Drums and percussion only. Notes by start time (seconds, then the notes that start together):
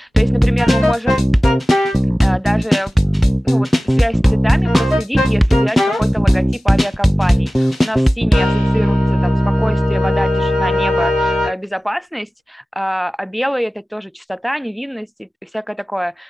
0.16 kick, closed hi-hat
0.42 kick, closed hi-hat
0.58 closed hi-hat
0.68 snare, closed hi-hat
0.83 closed hi-hat
0.93 closed hi-hat
1.09 snare
1.18 closed hi-hat
1.34 kick
1.43 kick, closed hi-hat
1.59 snare
1.69 snare, closed hi-hat
1.85 snare
1.95 closed hi-hat
2.20 kick, closed hi-hat
2.46 closed hi-hat
2.62 closed hi-hat
2.71 snare, closed hi-hat
2.87 closed hi-hat
2.97 kick, closed hi-hat
3.13 snare
3.22 kick, closed hi-hat
3.48 closed hi-hat
3.64 snare
3.73 snare, closed hi-hat
3.89 snare
3.99 kick, closed hi-hat
4.24 kick, closed hi-hat
4.50 kick, closed hi-hat
4.75 snare, closed hi-hat
4.91 closed hi-hat
5.00 closed hi-hat
5.16 snare
5.26 closed hi-hat
5.41 kick
5.51 kick, closed hi-hat
5.67 snare
5.76 snare, closed hi-hat
5.92 snare
6.02 closed hi-hat
6.27 kick, closed hi-hat
6.53 closed hi-hat
6.68 kick, closed hi-hat
6.79 snare, closed hi-hat
7.04 kick, closed hi-hat
7.20 snare
7.29 kick, closed hi-hat
7.45 snare
7.55 open hi-hat
7.71 snare
7.80 snare, closed hi-hat
7.96 snare
8.06 kick, closed hi-hat
8.32 kick, crash